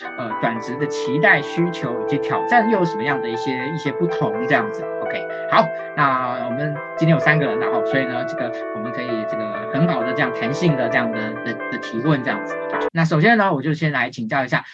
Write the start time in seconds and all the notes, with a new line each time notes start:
Already playing: E2 B2 G4 D5 G5
0.05 F#5
0.30 G2 B5
0.55 D3 D5
0.79 A4
1.05 B5
1.29 A2 G5
1.57 E3 C5
1.82 A4
2.07 G5
2.32 A5
2.59 C5
2.85 A4
3.09 G5
3.34 A5
3.59 C5
3.85 E3 A4
4.09 G5
4.33 A2 C5
4.59 E3 G4
4.82 E5
5.06 F#5
5.30 E5
5.53 C5
5.79 G4
6.02 C5
6.26 E5
6.51 G4
6.75 E3 C5
6.97 E5
7.21 A2 D5
7.44 A3 F#4
7.67 E5
7.91 F#5
8.15 E5
8.38 D5
8.61 F#4
8.86 D5
9.08 E5
9.31 F#4
9.54 A3 D5
9.77 E5
10.01 A2 C5
10.23 E3 G4
10.45 D4 D5
10.68 E5
10.90 D5
11.13 C5
11.35 G4
11.60 C5
11.83 D5
12.04 D4 G4
12.27 E3 C5
12.50 D4 D5
12.72 D2 B4